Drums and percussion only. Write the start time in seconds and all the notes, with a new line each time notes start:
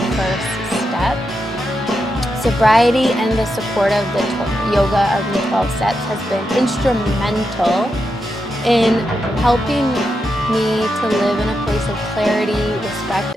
0.11 kick, crash
0.41 open hi-hat
0.70 snare, open hi-hat
0.99 kick, open hi-hat
1.28 open hi-hat
1.58 open hi-hat
1.87 snare, open hi-hat
2.15 kick, open hi-hat
2.44 kick, open hi-hat
2.74 open hi-hat
3.03 snare, open hi-hat
3.31 kick, open hi-hat
3.60 open hi-hat
3.89 open hi-hat
4.18 snare, open hi-hat
4.46 kick, open hi-hat
4.75 kick, open hi-hat
5.04 open hi-hat
5.33 snare, open hi-hat
5.62 kick, open hi-hat
5.91 open hi-hat
6.20 open hi-hat
6.49 snare, open hi-hat
6.77 kick, open hi-hat
7.06 kick, open hi-hat
7.35 open hi-hat
7.65 snare, open hi-hat
7.93 kick, open hi-hat
8.22 open hi-hat
8.51 open hi-hat
8.81 snare
8.94 high tom
9.08 mid tom
9.23 floor tom
9.37 kick, open hi-hat
9.66 open hi-hat
9.95 snare, open hi-hat
10.24 kick, open hi-hat
10.53 open hi-hat
10.81 open hi-hat
11.10 snare, open hi-hat
11.38 kick, open hi-hat
11.67 kick, open hi-hat
11.96 open hi-hat
12.24 snare, open hi-hat
12.53 kick, open hi-hat
12.82 open hi-hat
13.12 open hi-hat